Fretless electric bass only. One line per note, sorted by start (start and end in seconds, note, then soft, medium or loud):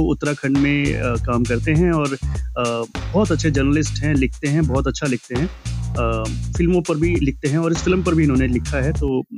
0.85 1.70 G#1 medium
2.22 2.32 C#2 medium
2.95 4.10 G#1 medium
4.62 4.72 D#2 medium
5.65 6.50 A#1 medium
7.03 7.12 G#1 medium
7.75 8.35 D#2 medium
8.35 8.54 F#1 loud
8.52 8.62 D#2 medium
8.66 9.08 C#2 loud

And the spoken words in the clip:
उत्तराखंड में आ, काम करते हैं और आ, बहुत अच्छे जर्नलिस्ट हैं लिखते हैं बहुत अच्छा लिखते हैं। आ, फ़िल्मों पर भी लिखते हैं और इस फ़िल्म पर भी इन्होंने लिखा है। तो